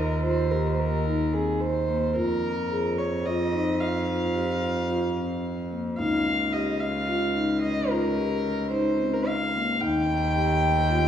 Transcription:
Already playing: D#2 A#4
0.23 F4 C5
0.51 G4 A#4
0.71 C5
0.79 A#4
1.06 D#4
1.33 C4 G#4
1.60 C5
1.88 A#3
2.15 F2 F4 A#4
2.70 G#4
2.98 C#5
3.25 F4 D#5
3.53 D#4
3.81 F5
4.35 G4
4.89 F4
5.17 C4
5.71 A#3
5.98 C#2 D#4 F5
6.53 G4 D#5
6.80 F5
7.08 F4
7.35 D#4
7.62 D#5
7.89 F4 A#4
8.17 G4
8.71 D#4 C5
9.14 A#4
9.27 F5
9.53 A#3
9.80 D#2 D#4 G5
10.35 G4
10.90 F4

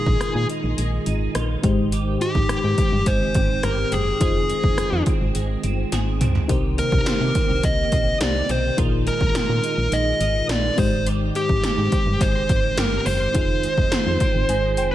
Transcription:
Already playing: A#2 D#3 G#3 D#4 F4 G#4 A#4
0.06 A#1, kick
0.21 F4, cross-stick, closed hi-hat
0.35 A#2
0.49 D#4, closed hi-hat
0.64 A#1
0.78 A#1 G#3, closed hi-hat
1.06 G#1 D#4, closed hi-hat
1.35 A#1 F4, cross-stick, closed hi-hat
1.63 G#1 G#2 D#3 G#3 D#4 G4 C5, kick, closed hi-hat
1.92 D#3 G4, closed hi-hat
2.21 G#3 G4, closed hi-hat
2.35 G#1, kick
2.49 G#2 G4, cross-stick, closed hi-hat
2.64 G#2
2.78 C4, kick, closed hi-hat
2.92 G2
3.06 G#1 G#3 C5, kick, closed hi-hat
3.34 G#1 C4, kick, closed hi-hat
3.63 G1 G4 A#4, cross-stick, closed hi-hat
3.92 F#1 C4 G#4, closed hi-hat
4.20 F1 D#3 D#4 F4 G#4 C5, kick, closed hi-hat
4.49 G#3, closed hi-hat
4.64 F1, kick
4.78 F2 G#4, cross-stick, closed hi-hat
4.92 F2
5.06 C4, kick, closed hi-hat
5.21 G#1
5.35 G#1 G#3, closed hi-hat
5.63 G1 C4, closed hi-hat
5.92 G#1 G#4, snare, closed hi-hat
6.21 C#2 C4, closed hi-hat, mid tom
6.35 floor tom
6.48 C2 C3 D#3 D#4 G4 A#4 C5, kick, closed hi-hat
6.78 A#3 A#4, closed hi-hat
6.92 C2, kick
7.06 C3 F4, snare, closed hi-hat
7.21 C3 G4
7.35 C4, kick, closed hi-hat
7.49 C2
7.63 C2 A#3 D#5, kick, closed hi-hat
7.92 A#1 C4, kick, closed hi-hat
8.20 C2 D#4 F4 G4 A#4 C5 D5, snare, closed hi-hat
8.35 G4
8.49 B1 C4 C5, closed hi-hat
8.77 A#1 A#2 D#3 D#4 F4 G#4 A#4, kick, closed hi-hat
9.06 G#3 A#4, closed hi-hat
9.21 A#1, kick
9.35 A#2 F4, snare, closed hi-hat
9.49 A#2
9.64 D#4, closed hi-hat
9.78 A#1
9.92 A#1 G#3 D#5, closed hi-hat
10.20 G#1 D#4, closed hi-hat
10.49 A#1 F4 D5, snare, closed hi-hat
10.77 G#1 G#2 D#3 G#3 D#4 G4 C5, kick, open hi-hat
11.06 D#3 G4, closed hi-hat
11.35 G#3 G4, closed hi-hat
11.49 G#1, kick
11.63 G#2 G4, snare, closed hi-hat
11.78 G#2
11.92 C4, kick, closed hi-hat
12.06 G2
12.21 G#1 G#3 C5, kick, closed hi-hat
12.49 G#1 C4, kick, closed hi-hat
12.77 G1 G4 A#4, snare, closed hi-hat
13.06 F#1 C4 C5, open hi-hat
13.34 F1 D#3 D#4 F4 G#4 C5, kick, closed hi-hat
13.63 G#3, closed hi-hat
13.78 F1, kick
13.92 F2 F4, snare, closed hi-hat
14.06 F2
14.20 C4 C6, kick, closed hi-hat
14.35 G#1
14.49 G#1 G#3 G#5, closed hi-hat
14.77 F1 C4 G5, closed hi-hat

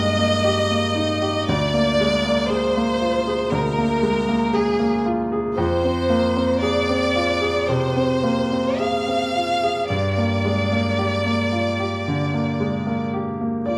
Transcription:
Already playing: G2 G#3 A#3 D#4 G4 D#5
0.18 A#3
0.45 G4
0.71 A#3
0.95 D#4
1.21 G4
1.47 D2 D5
1.74 A#3
2.00 G#3
2.26 A#3
2.49 G#4 C5
2.77 A#3
3.02 F4
3.27 G#4
3.52 D2 A#4
3.78 A#3
4.03 G#3
4.29 A#3
4.53 G#4
4.79 A#3
5.06 F4
5.32 G#4
5.56 F2 C5
5.84 C4
6.10 A#3
6.36 C4
6.62 G#4 D5
6.89 C4
7.16 F4
7.42 G#4
7.69 C3 C5
7.96 C4
8.24 A#3
8.52 C4
8.79 G#4 F5
9.08 C4
9.36 F4
9.63 G#4
9.87 G2 D5
10.18 A#3
10.45 G#3
10.72 A#3
10.98 G4
11.26 A#3
11.53 F4
11.80 G4
12.08 D3
12.34 A#3
12.60 G#3
12.87 A#3
13.13 G4
13.41 A#3
13.66 F4 D5

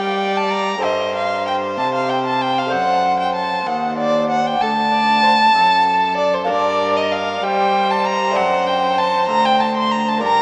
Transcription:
Already playing: G3 A#3 D4 G4 D5 G5
0.37 A5
0.51 A#5
0.78 G2 A3 C4 A4 C5
0.83 G2 D#5
1.16 F5
1.47 G5
1.77 C3 A5
1.95 F5
2.09 G5
2.26 A5
2.41 G5
2.58 F5
2.67 A3 D4 C5
2.71 F#2 F#5
3.20 G5
3.35 A5
3.66 D#2 F#5
3.98 D5
4.31 F#5
4.46 G5
4.61 D2 A4 A5
4.92 D5
5.23 C5
5.54 F#2 A4
6.17 D5
6.34 C5
6.44 A#3 D4 A#4 D5
6.48 G2
6.96 D#5
7.12 F5
7.42 G3 C5 G5
7.91 A5
8.05 A#5
8.31 A3 D4 D5
8.35 F#2 F#5
8.67 G5
8.98 A5
9.29 D2 A#5
9.45 G5
9.60 A5
9.77 C6
9.91 A#5
10.08 A5
10.18 A#3 D4 D5
10.22 G2 A#4 A#5

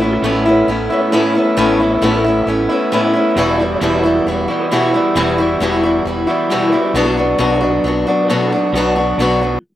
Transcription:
Already playing: A1 A2 A3
0.00 B3 C#4 E4
0.22 A1 A2 A3 B3 C#4 E4
0.45 B3 C#4 E4
0.67 A1 A3 B3 C#4 E4
0.90 B3 C#4 E4
1.12 A2 A3 B3 C#4 E4
1.35 B3 C#4 E4
1.57 A1 A2 A3 B3 C#4 E4
1.80 B3 C#4 E4
2.02 A1 A2 A3 B3 C#4 E4
2.24 B3 C#4 E4
2.46 A1 A3 B3 C#4 E4
2.69 B3 C#4 E4
2.92 A2 A3 B3 C#4 E4
3.13 B3 C#4 E4
3.36 E1 E2 B2 E3 G3 B3 E4 F#4
3.59 E3 G3 B3 E4 F#4
3.81 E1 E2 B2 E3 G3 B3 E4 F#4
4.03 E3 G3 E4 F#4
4.26 E1 E3 G3 E4 F#4
4.48 E3 G3 B3 E4 F#4
4.71 E2 B2 E3 G3 B3 E4 F#4
4.94 E3 G3 B3 E4 F#4
5.15 E1 E2 B2 E3 G3 B3 E4 F#4
5.38 E3 G3 B3 E4 F#4
5.60 E1 E2 B2 E3 G3 B3 E4 F#4
5.83 E3 G3 E4 F#4
6.04 E1 E3 G3 E4
6.09 F#4
6.27 E3 G3 B3 E4 F#4
6.50 E2 B2 E3 G3 B3 E4 F#4
6.72 E3 G3 B3 E4 F#4
6.94 B1 B2 F#3 B3 D4 F#4
7.17 B3 D4 F#4
7.38 B1 B2 F#3 B3 D4 F#4
7.61 B3 D4 F#4
7.84 B1 F#3 B3 D4 F#4
8.07 B3 D4 F#4
8.30 B2 F#3 B3 D4 F#4
8.52 B3 D4 F#4
8.73 B1 B2 F#3 B3
8.77 D4 F#4
8.96 B3 D4 F#4
9.18 B1 B2 F#3 B3 D4
9.22 F#4
9.41 B3 D4 F#4

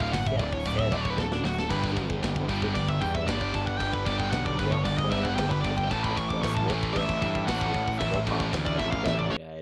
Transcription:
Already playing: D1 D2 A2 D3
0.00 F5, kick
0.12 G1 D2 A2 F#5, kick, snare, crash
0.26 E5, kick
0.39 D1 D2 A2 D5, kick, crash
0.53 C#5, kick
0.65 D1 D2 A2 D5, kick, crash
0.79 E5, kick
0.91 D1 D2 A2 D3 D5, kick, crash
1.01 C#5, kick
1.10 B4
1.18 D1 D2 A2 A4, kick, snare
1.32 D4, snare
1.43 D1 D2 A2 F#4, snare
1.59 A4, snare
1.69 G1 G2 D3 G3 B3 D4 G4 B4, kick, crash
1.84 kick
1.96 G2 D3, kick, crash
2.10 kick
2.22 G1 G2 D3, kick, snare, crash
2.36 kick
2.49 G2 D3 G3 B3 D4 G4, kick, crash
2.62 kick
2.75 G1 G2 D3 D5, kick, crash
2.88 E5, kick
3.00 E2 G2 D3 G5, kick, crash
3.14 E5, kick
3.27 G1 G2 D3 G3 B3 D4 G4 D5, kick, snare, crash
3.41 kick
3.53 G1 G2 D3 A5, kick, crash
3.67 F#5, kick
3.78 G1 G2 D3 G3 B3 D4 G4 G5, kick, crash
3.92 B4, kick
4.05 G1 G2 D3 G3 D5, kick, crash
4.18 G5, kick
4.31 B1 G2 D3 F#5, kick, snare, crash
4.45 D5, kick
4.58 G1 G2 D3 G3 B3 D4 G4 B4, kick, crash
4.71 C#5, kick
4.84 G1 G2 D3 D5, kick, crash
4.98 D#5, kick
5.10 G1 G2 D3 G3 E5, kick, crash
5.23 F#5, kick
5.36 G1 G2 D3 G3 B3 D4 G4 G5, kick, snare, crash
5.48 B4, kick
5.61 G1 G2 D3 D5, kick, crash
5.77 G5, kick
5.89 A1 A2 E3 A3 C#4 E4 A4 A5, kick, crash
6.04 B5, kick
6.16 A2 E3 C#6, kick, crash
6.29 D6, kick
6.42 A1 A2 E3 C#6, kick, snare, crash
6.54 A5, kick
6.68 A2 E3 A3 C#4 E4 A4, kick, crash
6.83 kick
6.93 A1 A2 E3 E5, kick, crash
7.09 kick
7.22 G2 A2 E3, kick, crash
7.35 kick
7.47 A1 A2 E3 A3 C#4 E4 A4 F#5, kick, snare, crash
7.61 kick
7.73 A1 A2 E3, kick, crash
7.88 kick
7.99 A1 A2 E3 A3 C#4 E4 A4 E5, kick, crash
8.14 kick
8.26 A1 A2 E3 A3, kick, crash
8.40 kick
8.52 D2 A2 E3, kick, snare, crash
8.65 D5, kick
8.78 A1 A2 E3 A3 C#4 E4 A4 E5, kick, crash
8.90 F5, kick
9.04 A1 A2 E3 E5, kick, snare
9.18 D5, high tom
9.30 A1 A2 E3 A3 C#5

